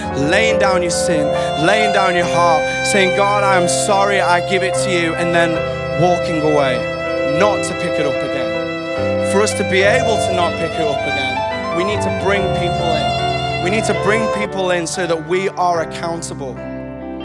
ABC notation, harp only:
X:1
M:4/4
L:1/16
Q:1/4=50
K:F
V:1 name="Harp"
F,, c G c A, c G c C, c G c A, c G c | C,, c G c C c G c G,, c G c C c G c | D,, A,, A, E G E A, A,, F,, C, A, E A E A, C, |]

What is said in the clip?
laying down your sin, laying down your heart, saying, God, I am sorry, I give it to you, and then walking away, not to pick it up again. For us to be able to not pick it up again, we need to bring people in. We need to bring people in so that we are accountable.